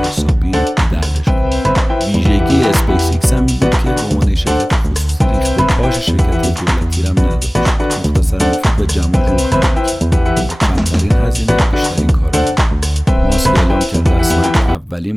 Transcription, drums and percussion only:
0.04 clap, open hi-hat
0.18 closed hi-hat
0.29 kick, closed hi-hat
0.53 open hi-hat
0.67 closed hi-hat
0.78 kick, clap, closed hi-hat
1.02 cross-stick, open hi-hat
1.16 closed hi-hat
1.27 kick, closed hi-hat
1.52 open hi-hat
1.65 cross-stick, closed hi-hat
1.76 kick, clap, closed hi-hat
2.01 open hi-hat
2.14 closed hi-hat
2.25 kick, closed hi-hat
2.50 open hi-hat
2.63 clap, closed hi-hat
2.75 kick, clap, closed hi-hat
2.99 open hi-hat
3.12 closed hi-hat
3.24 kick, closed hi-hat, cabasa
3.37 cabasa
3.48 open hi-hat, cabasa
3.62 cross-stick, closed hi-hat, cabasa
3.73 kick, clap, closed hi-hat, cabasa
3.86 cabasa
3.97 clap, open hi-hat, cabasa
4.11 closed hi-hat, cabasa
4.22 kick, closed hi-hat, cabasa
4.35 cabasa
4.47 open hi-hat, cabasa
4.60 closed hi-hat, cabasa
4.71 kick, clap, closed hi-hat, cabasa
4.85 cabasa
4.96 cross-stick, open hi-hat, cabasa
5.09 closed hi-hat, cabasa
5.20 kick, closed hi-hat, cabasa
5.34 cabasa
5.45 open hi-hat, cabasa
5.58 cross-stick, closed hi-hat, cabasa
5.70 kick, clap, closed hi-hat, cabasa
5.83 cabasa
5.94 open hi-hat, cabasa
6.08 closed hi-hat, cabasa
6.19 kick, closed hi-hat, cabasa
6.32 cabasa
6.43 open hi-hat, cabasa
6.57 clap, closed hi-hat, cabasa
6.68 kick, clap, closed hi-hat, cabasa
6.81 cabasa
6.93 open hi-hat, cabasa
7.06 closed hi-hat, cabasa
7.17 kick, closed hi-hat, cabasa
7.31 cabasa
7.42 open hi-hat, cabasa
7.55 cross-stick, closed hi-hat, cabasa
7.66 kick, clap, closed hi-hat, cabasa
7.80 cabasa
7.91 clap, open hi-hat, cabasa
8.04 closed hi-hat, cabasa
8.15 kick, closed hi-hat, cabasa
8.29 cabasa
8.40 open hi-hat, cabasa
8.53 closed hi-hat, cabasa
8.65 kick, clap, closed hi-hat, cabasa
8.78 cabasa
8.89 cross-stick, open hi-hat, cabasa
9.03 closed hi-hat, cabasa
9.14 kick, closed hi-hat, cabasa
9.27 cross-stick, cabasa
9.38 open hi-hat, cabasa
9.52 cross-stick, closed hi-hat, cabasa
9.63 kick, clap, closed hi-hat, cabasa
9.76 cabasa
9.88 open hi-hat, cabasa
10.01 closed hi-hat, cabasa
10.12 kick, closed hi-hat, cabasa
10.26 cabasa
10.37 open hi-hat, cabasa
10.50 clap, closed hi-hat, cabasa
10.61 kick, snare, clap, closed hi-hat, cabasa
10.75 snare, cabasa
10.86 open hi-hat, cabasa
10.94 snare
10.99 closed hi-hat, cabasa
11.10 kick, closed hi-hat, cabasa
11.35 open hi-hat, cabasa
11.48 cross-stick, closed hi-hat, cabasa
11.60 kick, clap, closed hi-hat, cabasa
11.84 clap, open hi-hat, cabasa
11.98 closed hi-hat, cabasa
12.09 kick, closed hi-hat, cabasa
12.33 open hi-hat, cabasa
12.47 closed hi-hat, cabasa
12.58 kick, clap, closed hi-hat, cabasa
12.83 cross-stick, open hi-hat, cabasa
12.96 closed hi-hat, cabasa
13.07 kick, closed hi-hat, cabasa
13.32 open hi-hat, cabasa
13.45 cross-stick, closed hi-hat, cabasa
13.56 kick, clap, closed hi-hat, cabasa
13.81 open hi-hat, cabasa
13.94 closed hi-hat, cabasa
14.06 kick, closed hi-hat, cabasa
14.30 open hi-hat, cabasa
14.44 clap, closed hi-hat, cabasa
14.55 kick, clap, closed hi-hat, cabasa

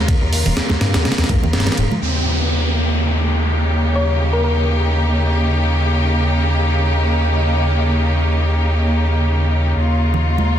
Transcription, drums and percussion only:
0.08 kick, ride
0.33 open hi-hat
0.46 ride, low conga
0.57 snare, ride
0.69 snare, high conga
0.81 snare, ride
0.94 snare, ride
1.05 snare, ride
1.12 snare, ride
1.18 snare, ride
1.24 snare, ride
1.29 kick, ride, high conga
1.44 low conga
1.53 snare, ride
1.60 snare, ride
1.67 snare, ride, low conga
1.72 snare, ride
1.78 ride
1.91 high conga
10.14 low conga
10.38 high conga

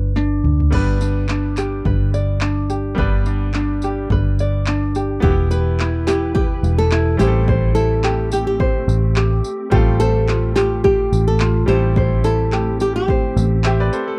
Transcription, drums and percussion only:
0.16 snare
0.44 mid tom
0.60 floor tom
0.73 kick, crash
1.01 tambourine
1.29 clap
1.57 clap, tambourine
1.85 kick
2.14 tambourine
2.41 clap
2.70 tambourine
2.98 kick
3.26 tambourine
3.54 clap
3.82 tambourine
4.10 kick
4.39 tambourine
4.66 clap
4.95 tambourine
5.23 kick
5.51 tambourine
5.79 clap
6.07 clap, tambourine
6.35 kick
6.64 tambourine
6.91 clap
7.20 tambourine
7.48 kick
7.76 tambourine
8.04 clap
8.32 tambourine
8.60 kick
8.89 tambourine
9.16 clap
9.44 tambourine
9.72 kick
10.00 tambourine
10.28 clap
10.56 clap, tambourine
10.84 kick
11.13 tambourine
11.40 clap
11.68 tambourine
11.96 kick
12.24 tambourine
12.52 clap
12.80 tambourine
13.08 kick
13.37 tambourine
13.64 clap
13.93 tambourine

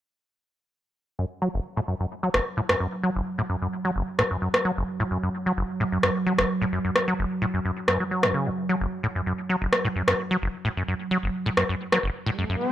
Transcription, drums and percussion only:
2.34 cross-stick
2.69 cross-stick
4.19 cross-stick
4.54 cross-stick
6.03 cross-stick
6.38 cross-stick
6.96 cross-stick
7.88 cross-stick
8.23 cross-stick
9.73 cross-stick
10.08 cross-stick
11.57 cross-stick
11.92 cross-stick

